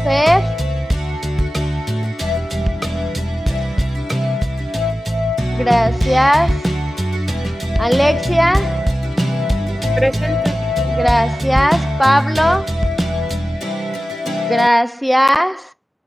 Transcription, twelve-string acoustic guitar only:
Already playing: E3 A3 C4 E4
0.26 A2 E3 A3 C4 E4
0.58 E3 A3 C4 E4
0.91 D3 A3 D4 F#4
1.22 D3 A3 D4 F#4
1.38 A3 D4 F#4
1.55 D3 A3 D4 F#4
1.87 D3 A3 D4 F#4
2.03 A3 D4 F#4
2.19 E2 B2 E3 G3 D4 E4
2.34 E3 G3 D4 E4
2.50 E3 G3 D4 E4
2.83 E2 B2 E3 G3 D4 E4
3.16 E3 G3 D4 E4
3.47 C3 E3 G3 D4 E4
3.79 E3 G3 D4 E4
3.95 G3 D4 E4
4.09 C3 E3 G3 D4 E4
4.41 E3 G3 D4 E4
4.57 G3 D4 E4
4.74 A2 E3 A3 C4 E4
4.90 A3 C4 E4
5.05 E3 A3 C4 E4
5.37 B2 F#3 A3 D4 F#4
5.70 F#3 A3 D4 F#4
6.00 D3 A3 D4 F#4
6.33 D3 A3 D4 F#4
6.48 A3 D4 F#4
6.65 D3 A3 D4 F#4
6.97 D3 A3 D4 F#4
7.12 A3 D4 F#4
7.28 E2 B2 E3 G3 D4 E4
7.45 E3 G3 D4 E4
7.60 E3 G3 D4 E4
7.91 E2 B2 E3 G3 D4 E4
8.24 E3 G3 D4 E4
8.56 C3 E3 G3 D4 E4
8.88 E3 G3 D4 E4
9.03 G3 D4 E4
9.19 C3 E3 G3 D4 E4
9.51 E3 G3 D4 E4
9.67 G3 D4 E4
9.82 A2 E3 A3 C4 E4
9.98 A3 C4 E4
10.14 E3 A3 C4 E4
10.46 A2 E3 A3 C4 E4
10.76 E3 A3 C4 E4
11.08 D3 A3 D4 F#4
11.40 D3 A3 D4 F#4
11.57 A3 D4 F#4
11.71 D3 A3 D4 F#4
12.03 D3 A3 D4 F#4
12.18 A3 D4 F#4
12.35 E2 B2 E3 G3 D4 E4
12.52 E3 G3 D4 E4
12.67 E3 G3 D4 E4
12.99 E2 B2 E3 G3 D4 E4
13.29 E3 G3 D4 E4
13.61 C3 E3 G3 D4 E4
13.94 E3 G3 D4 E4
14.10 G3 D4 E4
14.26 C3 E3 G3 D4 E4
14.58 E3 G3 D4 E4

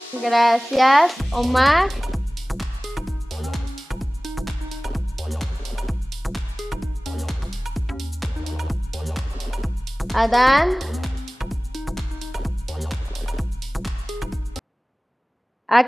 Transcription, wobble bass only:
1.43 D#2
1.80 D#1
3.31 D#2
4.84 D#1
5.18 D#2
5.55 D#1
7.06 D#2
8.23 D#2
8.93 D#2
9.30 D#1
10.81 D#2
12.34 D#1
12.68 D#2
13.05 D#1
14.56 D#2

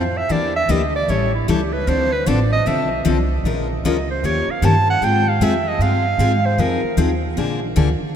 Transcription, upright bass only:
Already playing: F2
0.30 E2
0.68 D2
1.08 A1
1.48 C#2
1.87 D2
2.27 A1
2.65 B1
3.05 C2
3.44 A#1
3.84 C#2
4.23 D#2
4.48 muted upright bass stroke
4.62 G2
5.01 G#2
5.40 F2
5.79 G2
6.18 G#2
6.58 F2
6.83 muted upright bass stroke
6.97 D#2
7.37 A#1
7.76 D2
8.01 muted upright bass stroke

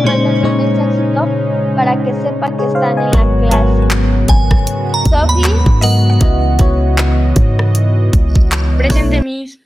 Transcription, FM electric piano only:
0.04 A#2 G#3 C#4 D#4 C5
0.43 A#2 G#3 C#4 D#4 C#5
2.59 G#4 C#5
2.75 C5 F5
2.97 D#5 G#5
3.12 G#2 F#3 B3 A#4 C#5
3.51 G#2 F#3 B3 A#4 C#5
5.82 G#2 F#3 B3 A#4 D#5
6.20 C#3 B3 E4 F#4 D#5
6.58 C#3 B3 E4 F#4 C#5
8.89 B2 A3 D4 E4 C#5

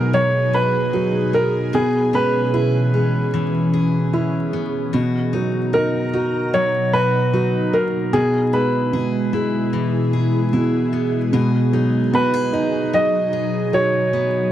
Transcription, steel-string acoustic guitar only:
Already playing: B2 B3 D#4 G#4
0.13 F#3
0.53 G#4
0.93 D#4
1.33 B3
1.73 B2 G#4
2.13 C#4
2.54 G#4
2.94 C#4
3.34 E3
3.73 G#4
4.13 C#4
4.53 B3
4.93 B2 F#4
5.33 D#4
5.73 F#4
6.13 D#4
6.54 F#3
6.93 F#4
7.33 D#4
7.73 A#3
8.13 B2 G#4
8.53 E4
8.93 G#4
9.33 E4
9.73 E3
10.13 G#4
10.53 E4
10.93 B3
11.33 B2 G#4
11.73 D#4
12.13 F#4
12.34 G#4
12.53 D#4
12.93 F#3
13.33 G#4
13.73 D#4
14.13 B3

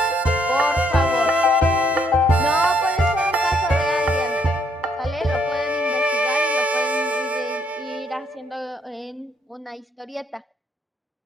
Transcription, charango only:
0.10 C5 F5
0.26 A4 C5 F5
0.59 A4 C5 F5
0.76 C5 F5
0.93 E4 G4 C5 E5 G5
1.26 E4 C5 E5 G5
1.43 E4 C5 G5
1.61 E4 G4 C5 E5 G5
1.95 E4 C5 E5 G5
2.12 E4 C5 G5
2.29 A4 D5 F5
2.63 A4 D5 F5
2.80 D5 F5
2.98 A4 D5 F5
3.33 A4 D5 F5
3.51 D5 F5
3.69 A4 D5 F5
4.06 A4 D5 F5
4.25 D5 F5
4.45 A4 D5 F5
4.83 A4 D5 F5
5.05 D5 F5
5.21 A4
5.29 D5
5.35 F5

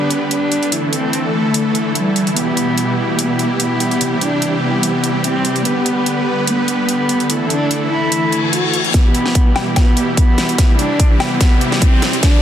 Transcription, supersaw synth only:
Already playing: D3 G3 B3 G4 B4
0.72 D3 E3 A3 E4 A4
2.36 B2 G3 G4
4.01 C3 E3
5.65 D3 B3 B4
7.30 E3 A3 E4 A4
8.94 B2 E3 G3 E4 G4
10.58 C3 G4
12.23 D3 B3 G4 B4

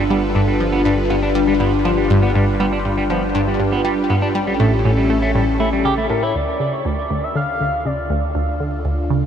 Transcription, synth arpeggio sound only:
0.10 G3
0.35 G2
0.60 F3
0.85 G2
1.10 G2
1.35 G3
1.60 G2
1.85 F3
2.10 G2
2.35 G2
2.60 G3
2.85 G2
3.10 F3
3.35 G2
3.60 G2
3.85 G3
4.10 G2
4.35 G3
4.60 A2
4.85 A2
5.10 A3
5.35 A2
5.60 A3
5.85 C#3
6.10 A2
6.35 D2
6.60 C#3
6.85 D2
7.10 D2
7.35 D3
7.60 D2
7.85 C#3
8.10 D2
8.35 D2
8.60 D3
8.85 D2
9.10 C#3

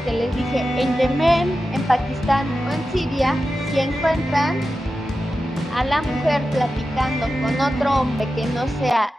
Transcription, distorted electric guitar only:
Already playing: D3 G3
0.07 D4 G4 A4
0.31 D3 G3 D4 G4 A4
0.55 D4 G4 A4
0.79 G3 D4 G4 A4
1.03 D4 G4 A4
1.75 D3 G3 D4 G4 A4
1.98 D4 G4 A4
2.23 A2 E3 A3 C4 E4 A4
2.45 A3 C4 E4 A4
2.69 A3 C4 E4 A4
2.93 A3 C4 E4 A4
3.66 A2 E3 A3 C4 E4 A4
3.90 A3 C4 E4 A4
4.13 A2 E3 A3 C4 E4 A4
4.38 A3 C4 E4 A4
4.62 A3 C4 E4 A4
4.86 A3 C4 E4 A4
5.57 A2 E3 A3 C4 E4 A4
5.81 A3 C4 E4 A4
6.04 D3 G3 D4 G4 A4
6.27 D4 G4 A4
6.52 G3 D4 G4 A4
6.76 D4 G4 A4
7.48 D3 G3 D4 G4 A4
7.72 D4 G4 A4
7.95 D3 G3 D4 G4 A4
8.19 D4 G4 A4
8.42 G3 D4 G4 A4
8.67 D4 G4 A4

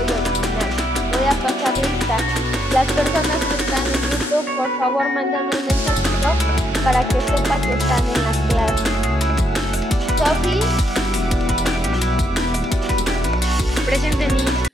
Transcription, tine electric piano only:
Already playing: G3 B3 E4 F#4 G4 D5 F#5
0.07 B3 E4 G4 D5 F#5
0.95 B3 E4 G4 E5 F#5
1.47 B3 E4 F#4 G4 D5
2.35 B3 D4 F#4 A4
2.88 B3 D4 F#4 A4 C#5
3.76 B3 D4 F#4 A4
5.69 A3 E4 F#4 C#5 G#5
6.56 A3 E4 F#4 E5 G#5
7.09 A3 E4 F#4 C#5 G#5
7.97 A3 E4 F#4 E5 G#5
8.49 A3 E4 F#4 C#5 G#5
9.37 A3 E4 F#4 E5 G#5
9.90 B3 E4 G4 D5 F#5
10.96 B3 E4 F#4 G4 F#5
11.30 B3 E4 G4 D5 F#5
12.18 B3 E4 G4 E5 F#5
12.70 B3 E4 F#4 G4 D5
13.58 B3 D4 F#4 A4
14.11 B3 D4 F#4 A4 C#5

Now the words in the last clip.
y original. Voy a pasar lista. Las personas que están en YouTube, por favor, mándenme un mensajito para que sepa que están en la clase. Sofi, Presente, Miss.